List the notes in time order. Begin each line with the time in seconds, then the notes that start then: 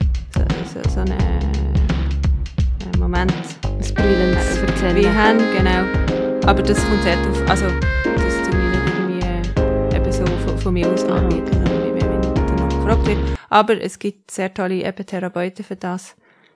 0.01 kick, closed hi-hat
0.15 closed hi-hat
0.36 G1, kick, closed hi-hat
0.50 snare, closed hi-hat
0.84 C2, kick, closed hi-hat
1.07 closed hi-hat
1.19 C#2, kick, closed hi-hat
1.41 closed hi-hat
1.54 closed hi-hat
1.75 kick, snare, closed hi-hat
1.89 snare, closed hi-hat
2.11 closed hi-hat
2.23 kick, closed hi-hat
2.46 closed hi-hat
2.58 kick, closed hi-hat
2.81 closed hi-hat
2.93 kick, closed hi-hat
3.15 C2, closed hi-hat
3.29 snare, closed hi-hat
3.50 closed hi-hat
3.63 G1, closed hi-hat
3.86 closed hi-hat
3.98 G#1 G#3 C4 D#4 G4 C5 G5, kick, closed hi-hat
4.33 kick, closed hi-hat
4.55 G#4, closed hi-hat
4.68 snare, closed hi-hat
4.90 closed hi-hat
5.02 A#4, closed hi-hat
5.23 G#3 C4 D#4 C5 G5, closed hi-hat
5.39 G#4, closed hi-hat
5.59 kick, closed hi-hat
5.73 A#4, closed hi-hat
5.94 G1, kick, closed hi-hat
6.07 G#3 C4 D#4 G4 C5, snare, closed hi-hat
6.42 C2 G#3 C4 D#4 G4 C5, kick, closed hi-hat
6.65 closed hi-hat
6.76 C#2 G#3 A#3 C#4 F4 G#4 A#4, kick, closed hi-hat
7.12 closed hi-hat
7.35 A#4, closed hi-hat
7.47 snare, closed hi-hat
7.69 closed hi-hat
7.82 C5, kick, closed hi-hat
8.04 G#3 A#3 C#4 F4 A#4, closed hi-hat
8.17 A#4, kick, closed hi-hat
8.39 closed hi-hat
8.52 G#4, kick, closed hi-hat
8.74 C2, closed hi-hat
8.87 snare, closed hi-hat
9.21 G1, closed hi-hat
9.44 closed hi-hat
9.56 G#1 G#3 C4 D#4 G4 C5, kick, closed hi-hat
9.91 kick, closed hi-hat
10.14 closed hi-hat
10.26 snare, closed hi-hat
10.48 closed hi-hat
10.61 closed hi-hat
10.82 G#3 C4 D#4 G4 C5, closed hi-hat
10.97 closed hi-hat
11.17 kick, closed hi-hat
11.31 closed hi-hat
11.52 G1, kick, closed hi-hat
11.65 G#3 C4 D#4 G4 C5, snare, closed hi-hat
12.00 C2 G#3 C4 D#4 G4 C5, kick, closed hi-hat
12.23 closed hi-hat
12.36 C#2 G#3 A#3 C#4 F4 A#4, kick, closed hi-hat
12.58 closed hi-hat
12.70 closed hi-hat
12.92 kick, snare, closed hi-hat
13.05 snare, closed hi-hat
13.27 closed hi-hat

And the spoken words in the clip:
so, so, so eine äh, Moment Das Brüllendes äh, wie- Erzählen. Wie haben, genau. Aber das kommt sehr darauf, also, das tue ich nicht irgendwie äh, eben so von, von mir aus Aha, anbieten, okay, sondern wie wenn wenn ich danach gefragt wird. Aber es gibt sehr tolle eben Therapeuten für das.